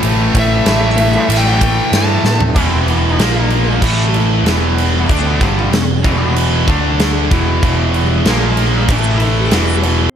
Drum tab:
CC |----------------|x-x-x-x-x-x-x-x-|x-x-x-x-x-x-x-x-|x-x-x-x-x-x-x-x-|
RD |x-x-x-x-x-x-x---|----------------|----------------|----------------|
SD |----o-------o-o-|----o-------o---|----o-------o---|----o-------o---|
FT |---------------o|----------------|----------------|----------------|
BD |--o-------o-----|o-------o-------|o-o---o---o---o-|o-------o-------|